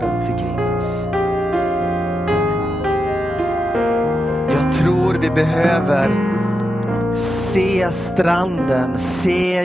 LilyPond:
\new Staff \with { instrumentName = "Grand piano" } { \time 3/4 \key bes \dorian \tempo 4 = 79 << { \tuplet 3/2 { bes,,8 f,8 des''8 ees''8 f''8 ees''8 des''8 f,8 des''8 } | \tuplet 3/2 { aes,,8 ees,8 c''8 ees''8 f''8 ees''8 c''8 ees,8 c''8 } | \tuplet 3/2 { ees,8 bes,8 bes'8 ees''8 ges''8 ees''8 bes'8 bes,8 bes'8 } | \tuplet 3/2 { bes,,8 f,8 aes'8 des''8 f''8 des''8 aes'8 f,8 aes'8 } | } \\ { f'8. aes'8. g'8 f'4 | aes'8. g'8. f'8 bes4 | c'4. ges8 aes4 | bes2 c'4 | } >> }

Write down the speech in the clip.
runt omkring oss. Jag tror vi behöver se stranden, se